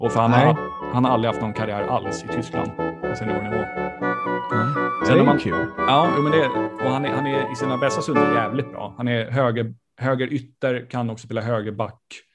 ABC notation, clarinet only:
X:1
M:4/4
L:1/8
Q:1/4=118
K:D
V:1 name="Clarinet"
D D D D D D D D | C C C C D D D D | D D D D E E E E | E E E E E E E E |
D z6 z |]